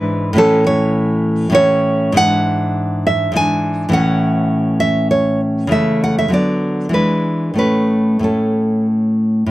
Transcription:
0.00 0.32 G#2 medium
0.00 0.33 E3 soft
0.00 0.34 D4 medium
0.00 0.34 B4 medium
0.33 1.48 A2 medium
0.33 1.49 E3 medium
0.33 1.50 C#4 medium
0.38 0.65 A4 loud
0.67 1.50 C#5 medium
1.50 2.14 A2 medium
1.50 2.12 E3 medium
1.50 2.15 C#4 medium
1.55 2.16 C#5 loud
2.12 3.29 G#2 medium
2.12 3.30 E3 medium
2.12 3.31 D4 medium
2.17 3.02 F#5 loud
3.07 3.34 E5 medium
3.32 3.89 G#2 medium
3.32 3.88 E3 medium
3.32 3.91 D4 soft
3.36 3.92 G#5 loud
3.89 5.65 A2 medium
3.89 5.66 E3 medium
3.89 5.67 C#4 medium
3.93 4.77 F#5 loud
4.80 5.09 E5 medium
5.11 5.40 C#5 medium
5.67 6.28 C#3 medium
5.67 6.29 E3 soft
5.67 6.28 A3 soft
5.72 6.01 E5 medium
6.04 6.18 F#5 medium
6.19 6.33 E5 medium
6.28 6.90 D3 soft
6.28 6.89 F#3 soft
6.28 6.92 B3 soft
6.34 6.93 D5 medium
6.89 7.53 E3 soft
6.89 7.55 G#3 soft
6.93 7.57 D4 soft
6.93 7.56 B4 medium
7.54 8.18 A2 soft
7.54 8.19 A3 soft
7.58 8.20 C#4 soft
7.58 8.21 B4 medium
8.19 9.45 A2 soft
8.19 9.50 A3 soft
8.19 9.50 C#4 soft
8.24 8.86 A4 soft
9.46 9.50 A2 medium

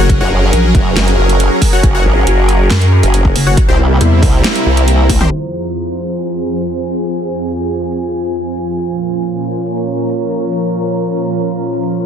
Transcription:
0.00 0.19 F#1 medium
0.00 3.53 F#3 medium
0.00 3.53 C#4 medium
0.00 3.57 F#4 medium
0.00 3.53 G#4 medium
0.00 3.53 A#4 loud
0.00 4.27 A#4 medium
0.00 3.57 G#5 medium
0.09 kick loud
0.09 closed hi-hat medium
0.21 0.51 F#1 medium
0.21 0.30 F#4 medium
0.21 0.30 C#5 medium
0.21 0.30 F#5 medium
0.53 0.73 A#1 loud
0.53 closed hi-hat medium
0.75 0.95 F#1 loud
0.75 kick loud
0.75 closed hi-hat soft
0.96 1.16 F#1 medium
0.96 snare loud
0.96 closed hi-hat medium
1.08 closed hi-hat medium
1.18 1.49 F#1 medium
1.29 closed hi-hat soft
1.40 closed hi-hat medium
1.62 kick medium
1.62 open hi-hat medium
1.73 1.82 F#4 loud
1.73 1.82 C#5 medium
1.73 1.82 F#5 loud
1.83 2.03 F#1 loud
1.83 kick loud
1.83 closed hi-hat medium
1.95 2.04 F#4 medium
1.95 2.04 C#5 medium
1.95 2.04 F#5 medium
2.05 2.25 G#1 loud
2.27 2.69 F#1 loud
2.27 closed hi-hat medium
2.49 closed hi-hat medium
2.70 3.01 F#2 loud
2.70 snare loud
2.70 closed hi-hat medium
2.82 closed hi-hat medium
3.03 3.34 F#1 loud
3.03 closed hi-hat medium
3.14 closed hi-hat medium
3.25 kick medium
3.36 3.56 F#1 medium
3.36 open hi-hat loud
3.47 3.56 F#4 loud
3.47 3.56 C#5 medium
3.47 3.56 F#5 loud
3.57 5.29 C3 medium
3.57 5.29 G3 medium
3.57 5.29 A#3 medium
3.57 5.29 E4 loud
3.57 5.31 E4 medium
3.57 kick loud
3.57 closed hi-hat medium
3.68 3.99 C2 loud
3.68 3.78 C4 medium
3.68 3.78 G4 medium
3.68 3.78 C5 medium
3.68 8.79 C5 medium
4.01 4.21 E2 loud
4.01 closed hi-hat medium
4.06 6.71 A#5 medium
4.22 4.43 C2 loud
4.22 kick loud
4.22 open hi-hat medium
4.44 snare loud
4.44 closed hi-hat medium
4.55 closed hi-hat medium
4.66 5.30 C2 medium
4.77 closed hi-hat medium
4.88 closed hi-hat medium
5.09 kick medium
5.09 open hi-hat loud
5.09 high tom medium
5.21 5.30 C4 loud
5.21 5.30 G4 medium
5.21 5.30 C5 loud
5.21 mid tom medium
5.31 8.76 F2 medium
5.31 12.06 F3 medium
5.31 8.76 C4 medium
5.31 12.06 F4 medium
5.31 8.76 G#4 medium
5.31 crash medium
5.31 downlifter medium
5.75 closed hi-hat medium
5.95 9.59 G#5 medium
5.95 closed hi-hat soft
6.18 closed hi-hat medium
6.29 closed hi-hat soft
6.51 closed hi-hat soft
6.62 closed hi-hat medium
6.83 closed hi-hat soft
7.05 closed hi-hat medium
7.49 closed hi-hat medium
7.70 closed hi-hat soft
7.92 closed hi-hat medium
8.03 closed hi-hat soft
8.25 closed hi-hat soft
8.36 closed hi-hat medium
8.57 closed hi-hat soft
8.79 12.06 A#2 medium
8.79 12.06 C#4 medium
8.79 12.06 A#4 medium
8.79 closed hi-hat medium
9.23 closed hi-hat medium
9.38 12.06 C#5 medium
9.44 closed hi-hat soft
9.64 12.06 A#5 medium
9.64 closed hi-hat medium
9.77 closed hi-hat soft
9.99 closed hi-hat soft
10.09 closed hi-hat medium
10.31 closed hi-hat soft
10.53 closed hi-hat medium
10.96 closed hi-hat medium
11.18 closed hi-hat soft
11.40 closed hi-hat medium
11.51 closed hi-hat soft
11.73 closed hi-hat soft
11.83 closed hi-hat medium

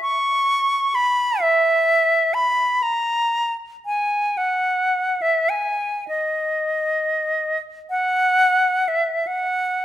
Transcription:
0.01 0.96 C#6 medium
0.95 1.43 B5 medium
1.41 2.35 E5 medium
2.34 2.84 B5 medium
2.82 3.54 A#5 medium
3.86 4.39 G#5 medium
4.37 5.23 F#5 medium
5.22 5.51 E5 medium
5.49 6.08 G#5 medium
6.08 7.58 D#5 medium
7.90 8.89 F#5 medium
8.88 9.28 E5 medium
9.27 9.85 F#5 medium

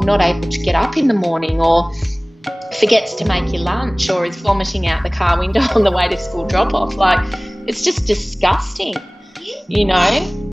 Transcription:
0.00 0.79 A1 loud
0.00 2.38 E3 medium
0.00 2.40 B3 medium
0.00 2.42 C#4 medium
0.00 kick loud
0.00 closed hi-hat medium
0.07 2.44 D#4 medium
0.07 2.45 G#4 medium
0.43 closed hi-hat medium
0.68 kick medium
0.83 cross-stick loud
0.83 closed hi-hat medium
1.24 closed hi-hat medium
1.49 1.63 F#1 medium
1.49 kick loud
1.64 2.01 G#1 medium
1.64 closed hi-hat medium
2.02 kick medium
2.02 closed hi-hat medium
2.44 2.70 C#5 medium
2.44 2.70 F#5 medium
2.44 cross-stick loud
2.44 closed hi-hat medium
2.71 2.86 B4 medium
2.71 2.85 E5 medium
2.87 3.10 A4 medium
2.87 3.10 D#5 medium
2.87 cross-stick soft
2.87 closed hi-hat medium
3.12 3.50 F#4 medium
3.12 3.50 B4 medium
3.20 6.43 E3 medium
3.20 6.45 A#3 medium
3.26 4.04 C2 medium
3.26 6.47 C4 medium
3.26 kick medium
3.26 closed hi-hat medium
3.31 6.49 C#4 medium
3.31 5.70 G4 medium
3.67 closed hi-hat medium
4.07 cross-stick loud
4.07 closed hi-hat medium
4.47 kick medium
4.47 closed hi-hat medium
4.74 5.25 C#2 medium
4.87 kick medium
4.87 closed hi-hat medium
5.27 5.65 C#2 medium
5.27 kick medium
5.27 closed hi-hat medium
5.69 6.07 C2 medium
5.69 6.09 G4 medium
5.69 6.09 C5 medium
5.69 cross-stick loud
5.69 closed hi-hat medium
6.11 6.47 E1 medium
6.11 6.35 A#4 medium
6.11 6.35 E5 medium
6.11 cross-stick soft
6.11 closed hi-hat medium
6.36 6.58 G4 medium
6.36 6.74 C5 medium
6.45 9.68 G#3 medium
6.45 9.70 A#3 medium
6.51 7.28 F1 medium
6.51 9.72 C4 medium
6.51 kick medium
6.51 closed hi-hat medium
6.56 9.73 D#4 medium
6.56 9.75 G4 medium
6.91 closed hi-hat medium
7.17 kick medium
7.32 cross-stick loud
7.32 closed hi-hat medium
7.73 closed hi-hat medium
7.98 8.12 D1 medium
7.98 kick loud
8.13 8.50 D#1 medium
8.13 closed hi-hat medium
8.51 kick medium
8.51 closed hi-hat medium
8.93 cross-stick loud
8.93 closed hi-hat medium
9.35 cross-stick soft
9.35 closed hi-hat medium
9.69 10.52 F3 medium
9.69 10.52 G#3 medium
9.75 10.52 D1 loud
9.75 10.52 C4 medium
9.75 kick loud
9.75 closed hi-hat medium
9.80 10.52 D4 medium
9.80 10.52 G#4 medium
10.16 closed hi-hat medium

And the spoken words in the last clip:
not able to get up in the morning or forgets to make your lunch or is vomiting out the car window on the way to school drop off like it's just disgusting you know